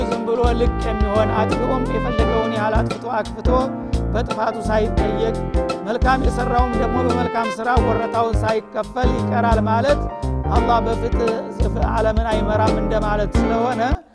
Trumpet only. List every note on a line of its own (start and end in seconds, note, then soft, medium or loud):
0.39 0.48 A4 medium
0.46 1.53 G4 medium
1.51 1.87 A4 medium
1.86 2.09 C5 medium
2.08 2.77 D5 loud
6.03 7.10 G4 medium
7.09 7.43 A4 medium
7.44 7.54 C5 medium
7.66 8.31 A#4 medium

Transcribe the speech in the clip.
ዝም ብሎ ልቅ የሚሆን አጥፊውም የፈለገውን ያህል አጥፍቶ አክፍቶ በጥፋቱ ሳይጠየቅ መልካም የሰራውም ደግሞ በመልካም ስራ ወረታውን ሳይከፈል ይቀራል ማለት አላህ በፍትህ አለምን አይመራም እንደማለት ስለሆነ